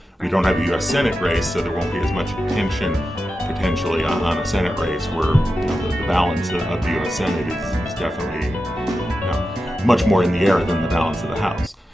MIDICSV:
0, 0, Header, 1, 5, 480
1, 0, Start_track
1, 0, Tempo, 455235
1, 466, Time_signature, 7, 3, 24, 8
1, 12300, End_track
2, 0, Start_track
2, 0, Title_t, "Clean electric guitar"
2, 0, Program_c, 0, 27
2, 465, Note_on_c, 0, 74, 70
2, 705, Note_off_c, 0, 74, 0
2, 705, Note_on_c, 0, 71, 60
2, 825, Note_off_c, 0, 71, 0
2, 825, Note_on_c, 0, 74, 56
2, 939, Note_on_c, 0, 67, 74
2, 946, Note_off_c, 0, 74, 0
2, 1060, Note_off_c, 0, 67, 0
2, 1060, Note_on_c, 0, 71, 58
2, 1181, Note_on_c, 0, 76, 65
2, 1184, Note_off_c, 0, 71, 0
2, 1304, Note_off_c, 0, 76, 0
2, 1317, Note_on_c, 0, 74, 57
2, 1431, Note_on_c, 0, 71, 64
2, 1432, Note_off_c, 0, 74, 0
2, 1542, Note_on_c, 0, 76, 65
2, 1550, Note_off_c, 0, 71, 0
2, 1661, Note_off_c, 0, 76, 0
2, 1661, Note_on_c, 0, 74, 62
2, 1905, Note_off_c, 0, 74, 0
2, 1909, Note_on_c, 0, 69, 60
2, 2026, Note_on_c, 0, 71, 61
2, 2029, Note_off_c, 0, 69, 0
2, 2147, Note_off_c, 0, 71, 0
2, 2152, Note_on_c, 0, 67, 73
2, 2270, Note_off_c, 0, 67, 0
2, 2270, Note_on_c, 0, 71, 55
2, 2507, Note_on_c, 0, 66, 55
2, 2509, Note_off_c, 0, 71, 0
2, 2742, Note_on_c, 0, 71, 60
2, 2748, Note_off_c, 0, 66, 0
2, 2983, Note_off_c, 0, 71, 0
2, 2988, Note_on_c, 0, 73, 59
2, 3109, Note_off_c, 0, 73, 0
2, 3113, Note_on_c, 0, 74, 63
2, 3343, Note_off_c, 0, 74, 0
2, 3347, Note_on_c, 0, 71, 67
2, 3464, Note_off_c, 0, 71, 0
2, 3469, Note_on_c, 0, 79, 61
2, 3582, Note_off_c, 0, 79, 0
2, 3586, Note_on_c, 0, 78, 62
2, 3828, Note_off_c, 0, 78, 0
2, 3833, Note_on_c, 0, 73, 76
2, 4067, Note_on_c, 0, 69, 64
2, 4072, Note_off_c, 0, 73, 0
2, 4185, Note_on_c, 0, 73, 59
2, 4189, Note_off_c, 0, 69, 0
2, 4308, Note_off_c, 0, 73, 0
2, 4308, Note_on_c, 0, 66, 74
2, 4424, Note_off_c, 0, 66, 0
2, 4429, Note_on_c, 0, 69, 65
2, 4550, Note_off_c, 0, 69, 0
2, 4557, Note_on_c, 0, 74, 66
2, 4676, Note_off_c, 0, 74, 0
2, 4676, Note_on_c, 0, 73, 59
2, 4794, Note_off_c, 0, 73, 0
2, 4803, Note_on_c, 0, 69, 72
2, 4914, Note_on_c, 0, 74, 64
2, 4917, Note_off_c, 0, 69, 0
2, 5033, Note_off_c, 0, 74, 0
2, 5042, Note_on_c, 0, 73, 65
2, 5270, Note_off_c, 0, 73, 0
2, 5274, Note_on_c, 0, 69, 58
2, 5395, Note_off_c, 0, 69, 0
2, 5395, Note_on_c, 0, 71, 63
2, 5513, Note_off_c, 0, 71, 0
2, 5523, Note_on_c, 0, 69, 77
2, 5629, Note_off_c, 0, 69, 0
2, 5633, Note_on_c, 0, 71, 54
2, 5870, Note_on_c, 0, 66, 60
2, 5872, Note_off_c, 0, 71, 0
2, 6111, Note_off_c, 0, 66, 0
2, 6116, Note_on_c, 0, 69, 64
2, 6351, Note_off_c, 0, 69, 0
2, 6355, Note_on_c, 0, 71, 59
2, 6482, Note_off_c, 0, 71, 0
2, 6482, Note_on_c, 0, 73, 66
2, 6730, Note_off_c, 0, 73, 0
2, 6730, Note_on_c, 0, 69, 62
2, 6841, Note_off_c, 0, 69, 0
2, 6851, Note_on_c, 0, 78, 58
2, 6962, Note_off_c, 0, 78, 0
2, 6973, Note_on_c, 0, 76, 55
2, 7209, Note_off_c, 0, 76, 0
2, 7209, Note_on_c, 0, 74, 68
2, 7441, Note_off_c, 0, 74, 0
2, 7446, Note_on_c, 0, 71, 62
2, 7559, Note_off_c, 0, 71, 0
2, 7563, Note_on_c, 0, 74, 57
2, 7678, Note_off_c, 0, 74, 0
2, 7687, Note_on_c, 0, 69, 70
2, 7803, Note_off_c, 0, 69, 0
2, 7803, Note_on_c, 0, 71, 63
2, 7917, Note_on_c, 0, 76, 65
2, 7918, Note_off_c, 0, 71, 0
2, 8040, Note_off_c, 0, 76, 0
2, 8040, Note_on_c, 0, 74, 59
2, 8162, Note_off_c, 0, 74, 0
2, 8162, Note_on_c, 0, 71, 67
2, 8277, Note_off_c, 0, 71, 0
2, 8285, Note_on_c, 0, 76, 61
2, 8399, Note_off_c, 0, 76, 0
2, 8405, Note_on_c, 0, 74, 65
2, 8638, Note_off_c, 0, 74, 0
2, 8639, Note_on_c, 0, 69, 58
2, 8768, Note_off_c, 0, 69, 0
2, 8768, Note_on_c, 0, 71, 60
2, 8885, Note_off_c, 0, 71, 0
2, 8885, Note_on_c, 0, 69, 74
2, 8999, Note_off_c, 0, 69, 0
2, 9011, Note_on_c, 0, 71, 54
2, 9242, Note_off_c, 0, 71, 0
2, 9247, Note_on_c, 0, 66, 62
2, 9479, Note_off_c, 0, 66, 0
2, 9483, Note_on_c, 0, 71, 59
2, 9714, Note_off_c, 0, 71, 0
2, 9718, Note_on_c, 0, 73, 65
2, 9830, Note_off_c, 0, 73, 0
2, 9834, Note_on_c, 0, 74, 70
2, 10079, Note_off_c, 0, 74, 0
2, 10079, Note_on_c, 0, 71, 66
2, 10195, Note_off_c, 0, 71, 0
2, 10200, Note_on_c, 0, 78, 62
2, 10320, Note_off_c, 0, 78, 0
2, 10320, Note_on_c, 0, 76, 59
2, 10555, Note_off_c, 0, 76, 0
2, 10563, Note_on_c, 0, 73, 71
2, 10797, Note_off_c, 0, 73, 0
2, 10797, Note_on_c, 0, 69, 61
2, 10915, Note_off_c, 0, 69, 0
2, 10915, Note_on_c, 0, 73, 62
2, 11030, Note_on_c, 0, 66, 74
2, 11033, Note_off_c, 0, 73, 0
2, 11145, Note_on_c, 0, 69, 65
2, 11150, Note_off_c, 0, 66, 0
2, 11259, Note_on_c, 0, 74, 65
2, 11268, Note_off_c, 0, 69, 0
2, 11381, Note_off_c, 0, 74, 0
2, 11381, Note_on_c, 0, 73, 62
2, 11503, Note_on_c, 0, 71, 70
2, 11506, Note_off_c, 0, 73, 0
2, 11619, Note_on_c, 0, 76, 60
2, 11626, Note_off_c, 0, 71, 0
2, 11737, Note_off_c, 0, 76, 0
2, 11737, Note_on_c, 0, 74, 61
2, 11974, Note_on_c, 0, 69, 62
2, 11983, Note_off_c, 0, 74, 0
2, 12097, Note_off_c, 0, 69, 0
2, 12097, Note_on_c, 0, 71, 60
2, 12219, Note_off_c, 0, 71, 0
2, 12219, Note_on_c, 0, 67, 73
2, 12300, Note_off_c, 0, 67, 0
2, 12300, End_track
3, 0, Start_track
3, 0, Title_t, "Clean electric guitar"
3, 0, Program_c, 1, 27
3, 466, Note_on_c, 1, 43, 57
3, 473, Note_on_c, 1, 50, 47
3, 484, Note_on_c, 1, 59, 42
3, 492, Note_on_c, 1, 62, 53
3, 497, Note_on_c, 1, 66, 55
3, 701, Note_off_c, 1, 59, 0
3, 705, Note_on_c, 1, 59, 47
3, 963, Note_off_c, 1, 62, 0
3, 967, Note_on_c, 1, 62, 50
3, 1220, Note_off_c, 1, 66, 0
3, 1224, Note_on_c, 1, 64, 52
3, 1437, Note_off_c, 1, 62, 0
3, 1458, Note_on_c, 1, 62, 45
3, 1655, Note_off_c, 1, 50, 0
3, 1668, Note_on_c, 1, 50, 50
3, 1888, Note_off_c, 1, 59, 0
3, 1901, Note_on_c, 1, 59, 45
3, 2110, Note_off_c, 1, 43, 0
3, 2116, Note_off_c, 1, 59, 0
3, 2122, Note_on_c, 1, 43, 63
3, 2135, Note_off_c, 1, 62, 0
3, 2167, Note_off_c, 1, 64, 0
3, 2386, Note_on_c, 1, 59, 51
3, 2602, Note_on_c, 1, 62, 49
3, 2844, Note_on_c, 1, 64, 50
3, 3075, Note_off_c, 1, 62, 0
3, 3088, Note_on_c, 1, 62, 46
3, 3308, Note_off_c, 1, 50, 0
3, 3321, Note_on_c, 1, 50, 50
3, 3565, Note_off_c, 1, 59, 0
3, 3578, Note_on_c, 1, 59, 51
3, 3788, Note_off_c, 1, 43, 0
3, 3791, Note_off_c, 1, 62, 0
3, 3795, Note_off_c, 1, 59, 0
3, 3802, Note_on_c, 1, 42, 64
3, 3816, Note_off_c, 1, 50, 0
3, 4024, Note_on_c, 1, 55, 49
3, 4150, Note_off_c, 1, 55, 0
3, 4150, Note_on_c, 1, 57, 42
3, 4278, Note_on_c, 1, 61, 53
3, 4537, Note_off_c, 1, 64, 0
3, 4542, Note_on_c, 1, 66, 55
3, 4775, Note_off_c, 1, 61, 0
3, 4788, Note_on_c, 1, 61, 49
3, 5024, Note_on_c, 1, 54, 52
3, 5251, Note_off_c, 1, 57, 0
3, 5281, Note_on_c, 1, 57, 44
3, 5469, Note_off_c, 1, 42, 0
3, 5481, Note_off_c, 1, 61, 0
3, 5523, Note_on_c, 1, 42, 61
3, 5762, Note_off_c, 1, 57, 0
3, 5766, Note_on_c, 1, 57, 52
3, 6020, Note_on_c, 1, 61, 48
3, 6240, Note_off_c, 1, 66, 0
3, 6244, Note_on_c, 1, 66, 50
3, 6483, Note_off_c, 1, 61, 0
3, 6488, Note_on_c, 1, 59, 52
3, 6596, Note_off_c, 1, 59, 0
3, 6596, Note_on_c, 1, 61, 38
3, 6730, Note_off_c, 1, 54, 0
3, 6734, Note_on_c, 1, 54, 53
3, 6973, Note_off_c, 1, 57, 0
3, 6977, Note_on_c, 1, 57, 43
3, 7170, Note_off_c, 1, 42, 0
3, 7194, Note_off_c, 1, 61, 0
3, 7204, Note_on_c, 1, 47, 61
3, 7206, Note_off_c, 1, 54, 0
3, 7210, Note_on_c, 1, 50, 52
3, 7213, Note_off_c, 1, 57, 0
3, 7217, Note_on_c, 1, 57, 52
3, 7229, Note_on_c, 1, 62, 53
3, 7233, Note_off_c, 1, 66, 0
3, 7237, Note_on_c, 1, 66, 52
3, 7463, Note_off_c, 1, 57, 0
3, 7468, Note_on_c, 1, 57, 49
3, 7700, Note_off_c, 1, 62, 0
3, 7705, Note_on_c, 1, 62, 45
3, 7934, Note_off_c, 1, 66, 0
3, 7938, Note_on_c, 1, 64, 48
3, 8151, Note_off_c, 1, 62, 0
3, 8163, Note_on_c, 1, 62, 52
3, 8390, Note_off_c, 1, 50, 0
3, 8403, Note_on_c, 1, 50, 55
3, 8643, Note_off_c, 1, 57, 0
3, 8647, Note_on_c, 1, 57, 47
3, 8849, Note_off_c, 1, 47, 0
3, 8849, Note_off_c, 1, 62, 0
3, 8875, Note_on_c, 1, 47, 63
3, 8885, Note_off_c, 1, 64, 0
3, 8907, Note_off_c, 1, 57, 0
3, 9129, Note_on_c, 1, 57, 52
3, 9373, Note_on_c, 1, 62, 51
3, 9601, Note_on_c, 1, 64, 51
3, 9819, Note_off_c, 1, 50, 0
3, 9832, Note_on_c, 1, 50, 52
3, 10072, Note_off_c, 1, 47, 0
3, 10072, Note_off_c, 1, 50, 0
3, 10077, Note_on_c, 1, 49, 56
3, 10314, Note_off_c, 1, 49, 0
3, 10325, Note_on_c, 1, 47, 52
3, 10533, Note_off_c, 1, 62, 0
3, 10551, Note_off_c, 1, 47, 0
3, 10555, Note_on_c, 1, 45, 62
3, 10789, Note_off_c, 1, 57, 0
3, 10794, Note_on_c, 1, 55, 51
3, 11047, Note_on_c, 1, 59, 49
3, 11264, Note_off_c, 1, 64, 0
3, 11277, Note_on_c, 1, 64, 52
3, 11504, Note_off_c, 1, 59, 0
3, 11508, Note_on_c, 1, 59, 48
3, 11739, Note_on_c, 1, 52, 52
3, 11989, Note_off_c, 1, 55, 0
3, 11993, Note_on_c, 1, 55, 47
3, 12195, Note_off_c, 1, 52, 0
3, 12226, Note_on_c, 1, 43, 61
3, 12231, Note_off_c, 1, 45, 0
3, 12232, Note_off_c, 1, 64, 0
3, 12300, Note_off_c, 1, 43, 0
3, 12300, Note_off_c, 1, 55, 0
3, 12300, Note_off_c, 1, 59, 0
3, 12300, End_track
4, 0, Start_track
4, 0, Title_t, "Fingered electric bass"
4, 0, Program_c, 2, 33
4, 465, Note_on_c, 2, 31, 80
4, 667, Note_off_c, 2, 31, 0
4, 827, Note_on_c, 2, 31, 70
4, 927, Note_off_c, 2, 31, 0
4, 1071, Note_on_c, 2, 30, 74
4, 1170, Note_off_c, 2, 30, 0
4, 1299, Note_on_c, 2, 31, 80
4, 1504, Note_off_c, 2, 31, 0
4, 1657, Note_on_c, 2, 31, 76
4, 1762, Note_off_c, 2, 31, 0
4, 1901, Note_on_c, 2, 31, 73
4, 2005, Note_off_c, 2, 31, 0
4, 2143, Note_on_c, 2, 31, 79
4, 2447, Note_off_c, 2, 31, 0
4, 2503, Note_on_c, 2, 31, 70
4, 2707, Note_off_c, 2, 31, 0
4, 2749, Note_on_c, 2, 30, 82
4, 2850, Note_off_c, 2, 30, 0
4, 2983, Note_on_c, 2, 38, 70
4, 3187, Note_off_c, 2, 38, 0
4, 3345, Note_on_c, 2, 43, 79
4, 3448, Note_off_c, 2, 43, 0
4, 3589, Note_on_c, 2, 31, 71
4, 3826, Note_off_c, 2, 31, 0
4, 3826, Note_on_c, 2, 30, 84
4, 4029, Note_off_c, 2, 30, 0
4, 4190, Note_on_c, 2, 30, 71
4, 4291, Note_off_c, 2, 30, 0
4, 4429, Note_on_c, 2, 28, 77
4, 4530, Note_off_c, 2, 28, 0
4, 4673, Note_on_c, 2, 30, 88
4, 4873, Note_off_c, 2, 30, 0
4, 5023, Note_on_c, 2, 30, 76
4, 5127, Note_off_c, 2, 30, 0
4, 5259, Note_on_c, 2, 30, 73
4, 5365, Note_off_c, 2, 30, 0
4, 5510, Note_on_c, 2, 30, 81
4, 5812, Note_off_c, 2, 30, 0
4, 5857, Note_on_c, 2, 30, 67
4, 6064, Note_off_c, 2, 30, 0
4, 6108, Note_on_c, 2, 28, 75
4, 6211, Note_off_c, 2, 28, 0
4, 6348, Note_on_c, 2, 37, 70
4, 6551, Note_off_c, 2, 37, 0
4, 6711, Note_on_c, 2, 42, 72
4, 6812, Note_off_c, 2, 42, 0
4, 6959, Note_on_c, 2, 33, 67
4, 7196, Note_off_c, 2, 33, 0
4, 7196, Note_on_c, 2, 35, 91
4, 7396, Note_off_c, 2, 35, 0
4, 7565, Note_on_c, 2, 35, 73
4, 7660, Note_off_c, 2, 35, 0
4, 7803, Note_on_c, 2, 33, 78
4, 7899, Note_off_c, 2, 33, 0
4, 8043, Note_on_c, 2, 35, 81
4, 8240, Note_off_c, 2, 35, 0
4, 8403, Note_on_c, 2, 35, 78
4, 8499, Note_off_c, 2, 35, 0
4, 8641, Note_on_c, 2, 35, 70
4, 8738, Note_off_c, 2, 35, 0
4, 8880, Note_on_c, 2, 35, 80
4, 9178, Note_off_c, 2, 35, 0
4, 9254, Note_on_c, 2, 35, 70
4, 9446, Note_off_c, 2, 35, 0
4, 9486, Note_on_c, 2, 33, 80
4, 9581, Note_off_c, 2, 33, 0
4, 9726, Note_on_c, 2, 42, 74
4, 9921, Note_off_c, 2, 42, 0
4, 10084, Note_on_c, 2, 47, 78
4, 10179, Note_off_c, 2, 47, 0
4, 10315, Note_on_c, 2, 42, 68
4, 10561, Note_on_c, 2, 33, 82
4, 10577, Note_off_c, 2, 42, 0
4, 10758, Note_off_c, 2, 33, 0
4, 10924, Note_on_c, 2, 33, 72
4, 11019, Note_off_c, 2, 33, 0
4, 11155, Note_on_c, 2, 31, 86
4, 11253, Note_off_c, 2, 31, 0
4, 11397, Note_on_c, 2, 33, 78
4, 11595, Note_off_c, 2, 33, 0
4, 11748, Note_on_c, 2, 33, 78
4, 11849, Note_off_c, 2, 33, 0
4, 11995, Note_on_c, 2, 33, 71
4, 12093, Note_off_c, 2, 33, 0
4, 12217, Note_on_c, 2, 31, 79
4, 12300, Note_off_c, 2, 31, 0
4, 12300, End_track
5, 0, Start_track
5, 0, Title_t, "Drums"
5, 461, Note_on_c, 9, 42, 65
5, 462, Note_on_c, 9, 36, 93
5, 567, Note_off_c, 9, 36, 0
5, 567, Note_off_c, 9, 42, 0
5, 702, Note_on_c, 9, 42, 48
5, 807, Note_off_c, 9, 42, 0
5, 937, Note_on_c, 9, 42, 70
5, 950, Note_on_c, 9, 38, 88
5, 1042, Note_off_c, 9, 42, 0
5, 1055, Note_off_c, 9, 38, 0
5, 1187, Note_on_c, 9, 42, 58
5, 1292, Note_off_c, 9, 42, 0
5, 1425, Note_on_c, 9, 36, 86
5, 1431, Note_on_c, 9, 42, 79
5, 1531, Note_off_c, 9, 36, 0
5, 1537, Note_off_c, 9, 42, 0
5, 1666, Note_on_c, 9, 42, 59
5, 1772, Note_off_c, 9, 42, 0
5, 1911, Note_on_c, 9, 42, 58
5, 1924, Note_on_c, 9, 38, 27
5, 2016, Note_off_c, 9, 42, 0
5, 2029, Note_off_c, 9, 38, 0
5, 2143, Note_on_c, 9, 36, 88
5, 2144, Note_on_c, 9, 42, 64
5, 2248, Note_off_c, 9, 36, 0
5, 2250, Note_off_c, 9, 42, 0
5, 2390, Note_on_c, 9, 42, 48
5, 2496, Note_off_c, 9, 42, 0
5, 2629, Note_on_c, 9, 42, 63
5, 2641, Note_on_c, 9, 38, 90
5, 2734, Note_off_c, 9, 42, 0
5, 2747, Note_off_c, 9, 38, 0
5, 2863, Note_on_c, 9, 36, 68
5, 2868, Note_on_c, 9, 42, 52
5, 2968, Note_off_c, 9, 36, 0
5, 2974, Note_off_c, 9, 42, 0
5, 3103, Note_on_c, 9, 36, 100
5, 3105, Note_on_c, 9, 42, 66
5, 3209, Note_off_c, 9, 36, 0
5, 3210, Note_off_c, 9, 42, 0
5, 3351, Note_on_c, 9, 42, 51
5, 3456, Note_off_c, 9, 42, 0
5, 3583, Note_on_c, 9, 42, 50
5, 3688, Note_off_c, 9, 42, 0
5, 3824, Note_on_c, 9, 36, 83
5, 3831, Note_on_c, 9, 42, 65
5, 3929, Note_off_c, 9, 36, 0
5, 3936, Note_off_c, 9, 42, 0
5, 4067, Note_on_c, 9, 42, 44
5, 4173, Note_off_c, 9, 42, 0
5, 4306, Note_on_c, 9, 42, 64
5, 4319, Note_on_c, 9, 38, 96
5, 4411, Note_off_c, 9, 42, 0
5, 4424, Note_off_c, 9, 38, 0
5, 4545, Note_on_c, 9, 42, 57
5, 4650, Note_off_c, 9, 42, 0
5, 4782, Note_on_c, 9, 36, 93
5, 4782, Note_on_c, 9, 42, 73
5, 4888, Note_off_c, 9, 36, 0
5, 4888, Note_off_c, 9, 42, 0
5, 5028, Note_on_c, 9, 42, 55
5, 5041, Note_on_c, 9, 38, 30
5, 5134, Note_off_c, 9, 42, 0
5, 5147, Note_off_c, 9, 38, 0
5, 5269, Note_on_c, 9, 42, 49
5, 5282, Note_on_c, 9, 38, 27
5, 5375, Note_off_c, 9, 42, 0
5, 5388, Note_off_c, 9, 38, 0
5, 5506, Note_on_c, 9, 36, 92
5, 5507, Note_on_c, 9, 42, 73
5, 5612, Note_off_c, 9, 36, 0
5, 5612, Note_off_c, 9, 42, 0
5, 5748, Note_on_c, 9, 42, 48
5, 5854, Note_off_c, 9, 42, 0
5, 5988, Note_on_c, 9, 42, 72
5, 6001, Note_on_c, 9, 38, 88
5, 6094, Note_off_c, 9, 42, 0
5, 6107, Note_off_c, 9, 38, 0
5, 6225, Note_on_c, 9, 42, 58
5, 6226, Note_on_c, 9, 36, 70
5, 6331, Note_off_c, 9, 42, 0
5, 6332, Note_off_c, 9, 36, 0
5, 6467, Note_on_c, 9, 36, 89
5, 6467, Note_on_c, 9, 42, 72
5, 6572, Note_off_c, 9, 36, 0
5, 6573, Note_off_c, 9, 42, 0
5, 6712, Note_on_c, 9, 42, 55
5, 6817, Note_off_c, 9, 42, 0
5, 6950, Note_on_c, 9, 42, 49
5, 7055, Note_off_c, 9, 42, 0
5, 7191, Note_on_c, 9, 36, 81
5, 7194, Note_on_c, 9, 42, 67
5, 7297, Note_off_c, 9, 36, 0
5, 7299, Note_off_c, 9, 42, 0
5, 7429, Note_on_c, 9, 42, 44
5, 7535, Note_off_c, 9, 42, 0
5, 7662, Note_on_c, 9, 42, 63
5, 7675, Note_on_c, 9, 38, 93
5, 7768, Note_off_c, 9, 42, 0
5, 7781, Note_off_c, 9, 38, 0
5, 7907, Note_on_c, 9, 42, 49
5, 8012, Note_off_c, 9, 42, 0
5, 8151, Note_on_c, 9, 42, 70
5, 8153, Note_on_c, 9, 36, 94
5, 8257, Note_off_c, 9, 42, 0
5, 8258, Note_off_c, 9, 36, 0
5, 8395, Note_on_c, 9, 42, 52
5, 8501, Note_off_c, 9, 42, 0
5, 8643, Note_on_c, 9, 42, 52
5, 8749, Note_off_c, 9, 42, 0
5, 8875, Note_on_c, 9, 36, 91
5, 8875, Note_on_c, 9, 42, 71
5, 8980, Note_off_c, 9, 36, 0
5, 8981, Note_off_c, 9, 42, 0
5, 9118, Note_on_c, 9, 42, 45
5, 9223, Note_off_c, 9, 42, 0
5, 9351, Note_on_c, 9, 42, 70
5, 9364, Note_on_c, 9, 38, 96
5, 9456, Note_off_c, 9, 42, 0
5, 9469, Note_off_c, 9, 38, 0
5, 9593, Note_on_c, 9, 36, 70
5, 9596, Note_on_c, 9, 42, 54
5, 9699, Note_off_c, 9, 36, 0
5, 9702, Note_off_c, 9, 42, 0
5, 9835, Note_on_c, 9, 36, 90
5, 9837, Note_on_c, 9, 42, 81
5, 9940, Note_off_c, 9, 36, 0
5, 9943, Note_off_c, 9, 42, 0
5, 10076, Note_on_c, 9, 42, 53
5, 10182, Note_off_c, 9, 42, 0
5, 10316, Note_on_c, 9, 42, 52
5, 10421, Note_off_c, 9, 42, 0
5, 10552, Note_on_c, 9, 36, 88
5, 10557, Note_on_c, 9, 42, 71
5, 10658, Note_off_c, 9, 36, 0
5, 10662, Note_off_c, 9, 42, 0
5, 10802, Note_on_c, 9, 42, 48
5, 10907, Note_off_c, 9, 42, 0
5, 11030, Note_on_c, 9, 42, 74
5, 11042, Note_on_c, 9, 38, 88
5, 11135, Note_off_c, 9, 42, 0
5, 11148, Note_off_c, 9, 38, 0
5, 11269, Note_on_c, 9, 42, 54
5, 11374, Note_off_c, 9, 42, 0
5, 11496, Note_on_c, 9, 42, 68
5, 11502, Note_on_c, 9, 36, 92
5, 11602, Note_off_c, 9, 42, 0
5, 11608, Note_off_c, 9, 36, 0
5, 11740, Note_on_c, 9, 42, 53
5, 11845, Note_off_c, 9, 42, 0
5, 11979, Note_on_c, 9, 42, 50
5, 12084, Note_off_c, 9, 42, 0
5, 12211, Note_on_c, 9, 42, 62
5, 12216, Note_on_c, 9, 36, 87
5, 12300, Note_off_c, 9, 36, 0
5, 12300, Note_off_c, 9, 42, 0
5, 12300, End_track
0, 0, End_of_file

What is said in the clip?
We don't have a U.S. Senate race, so there won't be as much attention potentially on, on a Senate race where you know the, the balance of, of the U.S. Senate is is definitely you know much more in the air than the balance of the House.